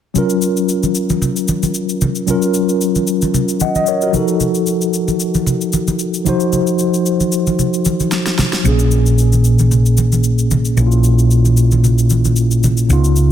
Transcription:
0.14 tine electric piano F#3 C#4 F4, low conga, shaker
0.18 tine electric piano A#4
0.30 shaker
0.42 shaker
0.57 shaker
0.69 shaker
0.83 high conga, shaker
0.95 shaker
1.10 high conga, shaker
1.22 low conga, shaker
1.36 shaker
1.48 high conga, shaker
1.63 high conga, shaker
1.74 shaker
1.89 shaker
2.01 high conga, low conga, shaker
2.15 shaker
2.27 tine electric piano F#3 C#4 F4 A#4, low conga, shaker
2.42 shaker
2.54 shaker
2.69 shaker
2.81 shaker
2.95 high conga, shaker
3.07 shaker
3.22 high conga, shaker
3.34 low conga, shaker
3.49 shaker
3.60 tine electric piano D#5 F#5, high conga, shaker
3.75 tine electric piano D#5, high conga, shaker
3.87 tine electric piano A#4 C#5, shaker
4.01 tine electric piano F#4 A#4, shaker
4.12 tine electric piano F3 D#4 F#4 A4, high conga, low conga, shaker
4.28 shaker
4.40 low conga, shaker
4.55 shaker
4.67 shaker
4.81 shaker
4.94 shaker
5.08 high conga, shaker
5.20 shaker
5.34 high conga, shaker
5.46 low conga, shaker
5.61 shaker
5.73 high conga, shaker
5.88 high conga, shaker
5.99 shaker
6.14 shaker
6.25 tine electric piano F3 D#4 F#4, high conga, low conga, shaker
6.29 tine electric piano C5
6.40 shaker
6.53 low conga, shaker
6.67 shaker
6.79 shaker
6.94 shaker
7.06 shaker
7.20 high conga, shaker
7.32 shaker
7.47 high conga, shaker
7.59 low conga, shaker
7.74 shaker
7.85 high conga, shaker
8.00 high conga, shaker
8.11 snare, shaker
8.26 snare, shaker
8.39 snare, high conga, low conga, shaker
8.52 snare, shaker
8.64 fingered electric bass A#1, tine electric piano A#2 A#3 C#4 G#4, low conga, shaker
8.79 shaker
8.91 shaker
9.06 shaker
9.18 shaker
9.33 high conga, shaker
9.44 shaker
9.59 high conga, shaker
9.71 low conga, shaker
9.86 shaker
9.97 high conga, shaker
10.12 high conga, shaker
10.24 shaker
10.39 shaker
10.51 high conga, low conga, shaker
10.65 shaker
10.76 fingered electric bass A#1, tine electric piano A#2 A#3 C#4 E4, low conga, shaker
10.87 tine electric piano F4
10.92 shaker
11.04 shaker
11.19 shaker
11.31 shaker
11.45 high conga, shaker
11.57 shaker
11.71 high conga, shaker
11.84 low conga, shaker
11.98 shaker
12.10 high conga, shaker
12.25 high conga, shaker
12.36 shaker
12.51 shaker
12.63 high conga, low conga, shaker
12.77 shaker
12.89 fingered electric bass C#2, tine electric piano C#3 B3 D#4 F4, low conga, shaker
13.04 shaker
13.16 shaker

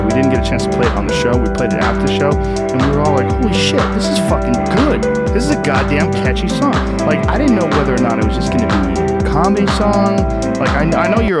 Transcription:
Already playing: cello section G2, grand piano G3 E4 G4 B4
0.10 grand piano E4, closed hi-hat
0.23 closed hi-hat
0.34 grand piano G3, kick, closed hi-hat
0.47 closed hi-hat, mid tom
0.59 cello section D2, grand piano G4, closed hi-hat
0.72 closed hi-hat
0.84 grand piano G3, kick, clap, closed hi-hat
0.97 closed hi-hat
1.09 grand piano B4, closed hi-hat, mid tom
1.21 closed hi-hat
1.33 grand piano G3, kick, closed hi-hat
1.46 closed hi-hat
1.57 grand piano E4, closed hi-hat
1.70 cello section D2, closed hi-hat, mid tom
1.82 cello section G2, grand piano G3, kick, clap, closed hi-hat
1.95 closed hi-hat
2.07 grand piano G4, closed hi-hat
2.20 closed hi-hat
2.31 cello section G2, grand piano G3, kick, closed hi-hat, mid tom
2.44 closed hi-hat
2.56 grand piano E4, closed hi-hat
2.69 closed hi-hat
2.81 grand piano G3, kick, clap, closed hi-hat
2.93 closed hi-hat, mid tom
3.05 grand piano G4, closed hi-hat
3.17 closed hi-hat
3.30 grand piano G3, kick, closed hi-hat
3.43 closed hi-hat
3.55 grand piano B4, closed hi-hat, mid tom
3.67 closed hi-hat
3.79 grand piano G3, kick, clap, closed hi-hat
3.92 closed hi-hat
4.04 grand piano E4, closed hi-hat
4.17 closed hi-hat, mid tom
4.28 grand piano G3, kick, closed hi-hat
4.42 closed hi-hat
4.52 cello section D2, grand piano G4, closed hi-hat
4.66 closed hi-hat
4.77 grand piano G3, kick, clap, closed hi-hat, mid tom
4.90 closed hi-hat
5.03 grand piano B4, closed hi-hat
5.15 closed hi-hat
5.26 grand piano G3, kick, closed hi-hat
5.40 closed hi-hat, mid tom
5.51 grand piano E4, closed hi-hat
5.63 cello section G2, closed hi-hat
5.76 grand piano G3, kick, clap, closed hi-hat
5.88 closed hi-hat
6.00 grand piano G4, closed hi-hat, mid tom
6.13 cello section B2, closed hi-hat
6.25 cello section A2, grand piano G3, kick, closed hi-hat
6.38 closed hi-hat
6.50 grand piano C4, closed hi-hat, mid tom
6.62 closed hi-hat
6.74 grand piano G3, kick, clap, closed hi-hat
6.87 closed hi-hat
6.99 grand piano E4, closed hi-hat
7.11 closed hi-hat, mid tom
7.23 grand piano G3, kick, closed hi-hat
7.36 closed hi-hat
7.48 grand piano G4, closed hi-hat
7.61 closed hi-hat
7.72 grand piano G3, kick, clap, closed hi-hat, mid tom
7.86 closed hi-hat
7.97 grand piano C4, closed hi-hat
8.10 closed hi-hat
8.22 grand piano G3, kick, closed hi-hat
8.35 closed hi-hat, mid tom
8.46 cello section E2, grand piano E4, closed hi-hat
8.59 closed hi-hat
8.71 grand piano G3, kick, clap, closed hi-hat
8.83 closed hi-hat
8.96 grand piano G4, closed hi-hat, mid tom
9.08 closed hi-hat
9.20 grand piano G3, kick, closed hi-hat
9.32 closed hi-hat
9.44 grand piano C4, closed hi-hat
9.57 cello section E2, closed hi-hat, mid tom
9.69 cello section A2, grand piano G3, kick, clap, closed hi-hat
9.81 closed hi-hat
9.93 grand piano E4, closed hi-hat
10.06 closed hi-hat
10.18 cello section A2, grand piano G3, kick, closed hi-hat, mid tom
10.30 closed hi-hat
10.42 grand piano C4, closed hi-hat
10.55 closed hi-hat
10.67 grand piano G3, kick, clap, closed hi-hat
10.80 closed hi-hat, mid tom
10.92 grand piano E4, closed hi-hat
11.05 closed hi-hat
11.17 grand piano G3, kick, closed hi-hat

